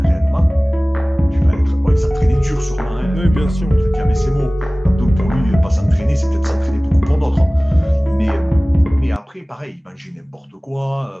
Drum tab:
HH |x-----x-----x-----x-----x-----x-----x-----x-----|x-----x-----x-----x-----x-----x-----x-----x-----|x-----x-x-x-x-----x-----x-----x-----x-----x-----|x-----x-----x-----x-----x-----x-----x-----x-----|
CP |------------------------x-----------------------|------------------------x-----------------------|------------------------x-----------------x-----|------------------------x-----------------------|
SD |---------------------------------------r--------|---------------------------------------r--------|---------------------------------------r--------|---------------------------------------r--------|
BD |o--------o--------------------o-----o-----------|o--------o--------------------------o-----------|o--------o--------------------o-----o-----------|o--------o--------------------------o-----------|

HH |x-----x-----x-----x-----x-----x-----x-----x-----|
CP |------------------------x-----------------------|
SD |---------------------------------------r--------|
BD |o--------o--------------------o-----o-----------|